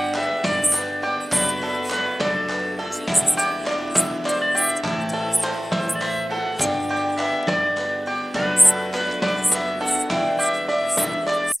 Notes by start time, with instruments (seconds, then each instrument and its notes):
Already playing: fingered electric bass G1, steel-string acoustic guitar G2 D3 G3 B3 D4 G4, harmonium D3 G3 B3 G4, five-string banjo D4 G4, clean electric guitar F#5
0.15 steel-string acoustic guitar G3 B3 D4 G4, five-string banjo B4, clean electric guitar E5, clap, ride, tambourine
0.30 clap
0.43 fingered electric bass G1, steel-string acoustic guitar G2 D3 G3 B3 D4 G4, five-string banjo D5, clean electric guitar D5, kick, snare, ride
0.73 five-string banjo B4, clap, ride, tambourine
1.02 steel-string acoustic guitar G3 B3 D4 G4, five-string banjo G4, clap, ride
1.18 clap
1.32 fingered electric bass F#1, steel-string acoustic guitar F#3 B3 D4 A4, harmonium A3 F#4, five-string banjo D4, clean electric guitar B4, kick, clap, ride, tambourine
1.47 clap, tambourine
1.61 five-string banjo A4, clap, ride
1.90 steel-string acoustic guitar F#3 B3 D4 A4, five-string banjo B4, clean electric guitar B4, clap, ride, tambourine
2.06 clap
2.19 fingered electric bass F#1, steel-string acoustic guitar F#3 B3 D4 A4, clean electric guitar A4, five-string banjo D5, kick, snare, ride
2.49 five-string banjo B4, clap, ride, tambourine
2.78 steel-string acoustic guitar B3 D4 A4, five-string banjo A4, clap, ride
2.94 clap
3.07 fingered electric bass E1, steel-string acoustic guitar E2 B2 E3 G3 D4 E4, harmonium D3 G3 E4, five-string banjo E4, kick, clap, ride, tambourine
3.22 clap, tambourine
3.37 five-string banjo G4, clap, ride
3.66 steel-string acoustic guitar E3 G3 D4 E4, five-string banjo D5, clap, ride, tambourine
3.82 clap
3.95 fingered electric bass E1, steel-string acoustic guitar E2 B2 E3 G3 D4 E4, five-string banjo E5, kick, snare, ride
4.25 clean electric guitar C5, five-string banjo D5, clap, ride, tambourine
4.42 clean electric guitar D5
4.54 steel-string acoustic guitar E3 G3 D4 E4, five-string banjo G4, clean electric guitar E5, ride
4.70 clap
4.83 fingered electric bass A1, steel-string acoustic guitar A2 E3 A3 C4 E4, harmonium C3 E3 A3, five-string banjo E4, clean electric guitar A5, kick, clap, ride, tambourine
4.99 clap
5.13 five-string banjo A4, ride
5.43 steel-string acoustic guitar E3 A3 C4 E4, five-string banjo C5, clap, ride, tambourine
5.72 fingered electric bass A1, steel-string acoustic guitar A2 E3 A3 C4 E4, clean electric guitar C5, five-string banjo E5, kick, snare, ride
5.95 clean electric guitar D5
6.01 five-string banjo C5, clean electric guitar E5, clap, ride, tambourine
6.30 steel-string acoustic guitar A3 C4 E4, five-string banjo A4, clean electric guitar F#5, clap, ride
6.46 clap
6.59 fingered electric bass G1, steel-string acoustic guitar G2 D3 G3 B3 D4 G4, harmonium D3 G3 B3 G4, five-string banjo D4, clean electric guitar G5, kick, clap, ride, tambourine
6.74 clap, tambourine
6.89 five-string banjo G4, ride
7.17 steel-string acoustic guitar G3 B3 D4 G4, five-string banjo B4, clean electric guitar E5, clap, ride, tambourine
7.34 clap
7.47 fingered electric bass G1, steel-string acoustic guitar G2 D3 G3 D4 G4, clean electric guitar D5, five-string banjo D5, kick, snare, ride
7.76 five-string banjo B4, clap, ride, tambourine
8.04 steel-string acoustic guitar G3 B3 D4 G4, five-string banjo G4, clap, ride
8.21 clap
8.34 fingered electric bass F#1, steel-string acoustic guitar F#3 B3 D4 A4, harmonium A3 F#4, five-string banjo D4, clean electric guitar B4, kick, clap, ride, tambourine
8.49 clap, tambourine
8.64 five-string banjo A4, clap, ride
8.92 steel-string acoustic guitar F#3 B3 D4 A4, clean electric guitar B4, five-string banjo B4, clap, ride, tambourine
9.09 clap
9.22 fingered electric bass F#1, steel-string acoustic guitar F#3 B3 D4 A4, clean electric guitar B4, five-string banjo D5, kick, snare, ride
9.51 five-string banjo B4, clean electric guitar E5, clap, ride, tambourine
9.80 steel-string acoustic guitar B3 D4 A4, five-string banjo A4, clean electric guitar F#5, clap, ride
9.96 clap
10.10 fingered electric bass E1, steel-string acoustic guitar E2 B2 E3 G3 D4 E4, harmonium D3 G3 B3 E4, five-string banjo E4, clean electric guitar G5, kick, clap, ride, tambourine
10.25 clap, tambourine
10.39 five-string banjo G4, clean electric guitar E5, clap, ride
10.68 steel-string acoustic guitar E3 G3 D4 E4, five-string banjo D5, clean electric guitar E5, ride, tambourine
10.84 clap
10.97 fingered electric bass E1, steel-string acoustic guitar E2 B2 E3 G3 D4 E4, five-string banjo E5, clean electric guitar E5, kick, snare, ride
11.27 five-string banjo D5, clean electric guitar D5, clap, ride, tambourine